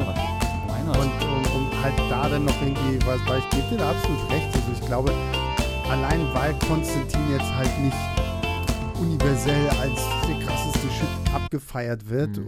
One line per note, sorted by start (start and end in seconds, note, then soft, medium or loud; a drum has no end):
0.00 0.12 F1 loud
0.00 0.17 A3 medium
0.00 0.16 E4 loud
0.00 0.17 F4 medium
0.00 0.17 E5 medium
0.00 0.96 G5 loud
0.16 0.38 F1 medium
0.16 0.38 A3 medium
0.16 0.29 E4 medium
0.16 0.38 F4 medium
0.16 0.66 A4 loud
0.16 0.38 E5 medium
0.16 floor tom medium
0.16 hi-hat pedal medium
0.16 open hi-hat medium
0.16 tambourine soft
0.41 0.64 F1 medium
0.41 0.64 A3 medium
0.41 0.64 F4 medium
0.41 0.64 F5 medium
0.41 kick loud
0.41 snare loud
0.41 clap medium
0.41 hi-hat pedal medium
0.41 open hi-hat medium
0.41 tambourine medium
0.55 floor tom medium
0.68 0.90 G1 loud
0.68 0.89 A3 medium
0.68 0.89 F4 medium
0.68 0.89 E5 medium
0.68 hi-hat pedal medium
0.68 open hi-hat medium
0.68 tambourine soft
0.94 1.37 A1 loud
0.94 1.68 A2 medium
0.94 1.15 A3 loud
0.94 1.19 C4 loud
0.94 1.15 G4 loud
0.94 1.15 C5 loud
0.94 kick loud
0.94 hi-hat pedal medium
0.94 open hi-hat medium
0.94 tambourine soft
1.20 1.41 A3 medium
1.20 1.44 D4 medium
1.20 1.41 G4 medium
1.20 1.42 A4 medium
1.20 1.45 A#4 loud
1.20 hi-hat pedal medium
1.20 open hi-hat medium
1.20 tambourine medium
1.45 1.67 A1 medium
1.45 1.67 A3 medium
1.45 1.67 G4 medium
1.45 1.98 A4 loud
1.45 1.67 C5 medium
1.45 kick loud
1.45 snare loud
1.45 clap medium
1.45 hi-hat pedal medium
1.45 open hi-hat medium
1.45 tambourine medium
1.71 1.93 A1 medium
1.71 1.93 A3 medium
1.71 2.08 C4 medium
1.71 1.93 G4 medium
1.71 1.93 A4 medium
1.71 hi-hat pedal medium
1.71 open hi-hat medium
1.71 tambourine soft
1.98 2.19 A1 loud
1.98 2.19 A3 medium
1.98 2.19 G4 medium
1.98 2.50 G4 medium
1.98 2.19 C5 loud
1.98 kick loud
1.98 hi-hat pedal medium
1.98 open hi-hat medium
2.23 2.45 A1 loud
2.23 2.44 A3 medium
2.23 2.36 C4 medium
2.23 2.44 G4 medium
2.23 2.44 C5 medium
2.23 floor tom medium
2.23 hi-hat pedal medium
2.23 open hi-hat medium
2.23 tambourine soft
2.48 2.70 A1 medium
2.48 2.70 A3 medium
2.48 2.62 D4 medium
2.48 2.86 F4 medium
2.48 2.70 G4 medium
2.48 2.70 D5 medium
2.48 kick loud
2.48 snare loud
2.48 clap medium
2.48 hi-hat pedal medium
2.48 open hi-hat medium
2.48 tambourine medium
2.62 floor tom medium
2.75 3.39 G1 loud
2.75 3.49 G2 medium
2.75 3.17 G3 medium
2.75 2.88 D4 medium
2.75 3.17 F4 medium
2.75 3.17 A#4 medium
2.75 hi-hat pedal medium
2.75 open hi-hat medium
2.75 tambourine soft
3.00 3.25 F4 loud
3.00 kick loud
3.00 hi-hat pedal medium
3.00 open hi-hat medium
3.00 tambourine soft
3.26 3.48 G3 medium
3.26 3.48 F4 medium
3.26 3.51 G4 medium
3.26 3.52 G4 loud
3.26 3.48 A4 medium
3.26 hi-hat pedal medium
3.26 open hi-hat medium
3.26 tambourine medium
3.52 3.74 G1 loud
3.52 3.74 G3 medium
3.52 4.03 F4 loud
3.52 3.74 F4 medium
3.52 3.74 A#4 medium
3.52 kick loud
3.52 snare medium
3.52 clap medium
3.52 hi-hat pedal medium
3.52 open hi-hat medium
3.52 tambourine medium
3.78 3.99 G1 medium
3.78 3.99 G3 medium
3.78 3.99 F4 medium
3.78 4.15 F4 medium
3.78 3.99 G4 medium
3.78 hi-hat pedal medium
3.78 open hi-hat medium
3.78 tambourine soft
4.04 4.25 G1 loud
4.04 4.25 G3 medium
4.04 4.25 F4 medium
4.04 4.28 F4 medium
4.04 4.25 A4 loud
4.04 kick loud
4.04 hi-hat pedal medium
4.04 open hi-hat medium
4.17 snare soft
4.29 4.51 G1 loud
4.29 4.51 G3 medium
4.29 4.42 D4 medium
4.29 4.51 F4 medium
4.29 4.78 G4 medium
4.29 4.51 A#4 medium
4.29 floor tom medium
4.29 hi-hat pedal medium
4.29 open hi-hat medium
4.29 tambourine soft
4.54 4.77 G1 medium
4.54 4.77 G3 medium
4.54 4.77 F4 medium
4.54 4.77 G4 medium
4.54 kick loud
4.54 snare loud
4.54 clap medium
4.54 hi-hat pedal medium
4.54 open hi-hat medium
4.54 tambourine medium
4.68 floor tom medium
4.81 5.02 A#1 medium
4.81 5.03 G3 medium
4.81 5.03 F4 medium
4.81 5.03 A4 medium
4.81 hi-hat pedal medium
4.81 open hi-hat medium
4.81 tambourine medium
5.07 5.50 C2 medium
5.07 5.81 C3 medium
5.07 5.28 G3 loud
5.07 5.32 C4 loud
5.07 5.28 E4 loud
5.07 5.28 C5 loud
5.07 kick medium
5.07 hi-hat pedal medium
5.07 open hi-hat medium
5.07 tambourine soft
5.33 5.54 G3 medium
5.33 5.58 D4 medium
5.33 5.54 E4 medium
5.33 5.58 A#4 loud
5.33 5.54 C5 medium
5.33 hi-hat pedal medium
5.33 open hi-hat medium
5.33 tambourine soft
5.58 5.80 C2 medium
5.58 5.80 G3 medium
5.58 5.80 E4 medium
5.58 6.08 A4 loud
5.58 5.80 D5 medium
5.58 kick loud
5.58 snare medium
5.58 clap medium
5.58 hi-hat pedal medium
5.58 open hi-hat medium
5.58 tambourine medium
5.84 6.06 C2 medium
5.84 6.06 G3 medium
5.84 6.21 C4 medium
5.84 6.06 E4 medium
5.84 6.06 C5 medium
5.84 hi-hat pedal medium
5.84 open hi-hat medium
6.10 6.32 C2 loud
6.10 6.32 G3 loud
6.10 6.32 E4 medium
6.10 6.63 G4 medium
6.10 6.32 A4 loud
6.10 kick loud
6.10 hi-hat pedal medium
6.10 open hi-hat medium
6.10 tambourine soft
6.36 6.57 C2 loud
6.36 6.57 G3 medium
6.36 6.49 C4 medium
6.36 6.57 E4 medium
6.36 6.57 D5 medium
6.36 floor tom medium
6.36 hi-hat pedal medium
6.36 open hi-hat medium
6.36 tambourine soft
6.62 6.84 C2 loud
6.62 6.83 G3 medium
6.62 6.75 D4 medium
6.62 6.83 E4 medium
6.62 6.99 E4 medium
6.62 6.83 A4 medium
6.62 kick loud
6.62 snare loud
6.62 clap medium
6.62 hi-hat pedal medium
6.62 open hi-hat medium
6.62 tambourine medium
6.87 7.09 G1 medium
6.87 7.09 G3 medium
6.87 7.09 E4 medium
6.87 7.01 E4 medium
6.87 7.09 C5 medium
6.87 hi-hat pedal medium
6.87 open hi-hat medium
6.87 tambourine medium
7.13 7.56 F1 medium
7.13 7.35 A3 loud
7.13 7.35 F4 medium
7.13 7.39 F4 loud
7.13 7.35 E5 loud
7.13 kick loud
7.13 hi-hat pedal medium
7.13 open hi-hat medium
7.13 tambourine soft
7.40 7.61 A3 medium
7.40 7.61 F4 medium
7.40 7.57 G4 medium
7.40 7.65 G4 medium
7.40 7.61 E5 medium
7.40 hi-hat pedal medium
7.40 open hi-hat medium
7.40 tambourine medium
7.59 7.66 G4 medium
7.65 7.87 F1 medium
7.65 7.87 A3 medium
7.65 8.19 F4 medium
7.65 7.87 F4 medium
7.65 7.87 E5 medium
7.65 kick medium
7.65 snare loud
7.65 clap medium
7.65 hi-hat pedal medium
7.65 open hi-hat medium
7.65 tambourine medium
7.91 8.12 F1 medium
7.91 8.13 A3 medium
7.91 8.28 F4 medium
7.91 8.13 F4 medium
7.91 8.12 G5 medium
7.91 hi-hat pedal medium
7.91 open hi-hat medium
7.91 tambourine soft
8.17 8.38 F1 medium
8.17 8.38 A3 loud
8.17 8.43 E4 medium
8.17 8.38 F4 medium
8.17 8.38 C5 loud
8.17 kick loud
8.17 hi-hat pedal medium
8.17 open hi-hat medium
8.42 8.64 F1 medium
8.42 8.64 A3 medium
8.42 8.55 E4 medium
8.42 8.64 F4 medium
8.42 8.91 A4 loud
8.42 8.64 F5 medium
8.42 floor tom medium
8.42 hi-hat pedal medium
8.42 open hi-hat medium
8.42 tambourine soft
8.68 8.90 F1 medium
8.68 8.90 A3 medium
8.68 8.90 F4 medium
8.68 8.90 E5 medium
8.68 kick loud
8.68 snare loud
8.68 clap medium
8.68 hi-hat pedal medium
8.68 open hi-hat medium
8.68 tambourine medium
8.82 floor tom medium
8.94 9.16 G1 loud
8.94 9.16 A3 medium
8.94 9.16 F4 medium
8.94 9.16 G4 medium
8.94 hi-hat pedal medium
8.94 open hi-hat medium
8.94 tambourine soft
9.20 9.63 A1 loud
9.20 9.94 A2 medium
9.20 9.41 A3 loud
9.20 9.45 C4 loud
9.20 9.41 G4 medium
9.20 9.41 C5 loud
9.20 kick loud
9.20 hi-hat pedal medium
9.20 open hi-hat medium
9.20 tambourine medium
9.46 9.67 A3 medium
9.46 9.71 D4 medium
9.46 9.67 G4 medium
9.46 9.71 G4 medium
9.46 9.67 A4 medium
9.46 hi-hat pedal medium
9.46 open hi-hat medium
9.46 tambourine medium
9.71 9.93 A1 loud
9.71 9.93 A3 medium
9.71 9.93 G4 medium
9.71 10.11 A4 medium
9.71 9.93 C5 medium
9.71 kick loud
9.71 snare medium
9.71 clap medium
9.71 hi-hat pedal medium
9.71 open hi-hat medium
9.71 tambourine medium
9.97 10.19 A1 medium
9.97 10.18 A3 medium
9.97 10.34 C4 medium
9.97 10.19 G4 medium
9.97 10.19 C5 medium
9.97 hi-hat pedal medium
9.97 open hi-hat medium
9.97 tambourine soft
10.11 10.23 A#4 loud
10.23 10.45 A1 loud
10.23 10.44 A3 medium
10.23 10.44 G4 medium
10.23 10.44 A4 loud
10.23 10.48 A4 loud
10.23 kick loud
10.23 hi-hat pedal medium
10.23 open hi-hat medium
10.23 tambourine soft
10.48 10.70 A1 loud
10.48 10.70 A3 medium
10.48 10.61 C4 medium
10.48 10.70 G4 medium
10.48 10.98 A4 medium
10.48 10.70 D5 medium
10.48 floor tom medium
10.48 hi-hat pedal medium
10.48 open hi-hat medium
10.48 tambourine medium
10.74 11.02 A1 medium
10.74 10.96 A3 medium
10.74 10.87 D4 medium
10.74 10.96 G4 medium
10.74 10.96 A4 medium
10.74 kick loud
10.74 snare loud
10.74 clap medium
10.74 hi-hat pedal medium
10.74 open hi-hat medium
10.74 tambourine medium
10.88 floor tom medium
11.00 11.48 F1 loud
11.00 11.43 A3 medium
11.00 11.13 F4 medium
11.00 11.43 F4 medium
11.00 11.43 C5 medium
11.00 hi-hat pedal medium
11.00 open hi-hat medium
11.00 tambourine medium
11.25 11.48 F4 loud
11.25 kick loud
11.25 hi-hat pedal medium
11.25 open hi-hat medium
11.25 tambourine soft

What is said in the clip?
not? Why not? Und um, um halt da dann noch irgendwie, was, weil ich gebe dir da absolut recht. Also ich glaube, allein weil Konstantin jetzt halt nicht universell als der krasseste Shit abgefeiert wird Mhm.